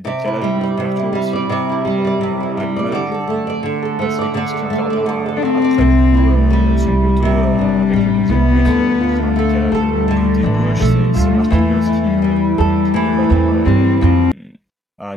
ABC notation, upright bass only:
X:1
M:4/4
L:1/8
Q:"Swing 16ths" 1/4=84
K:C
V:1 name="Upright bass" clef=bass
z8 | z8 | C,,3 C,,2 G,,, A,,, C,, | D,,3 D,,2 A,,, B,,, D,, |
E,,3 E,,2 E,, G,, F,, |]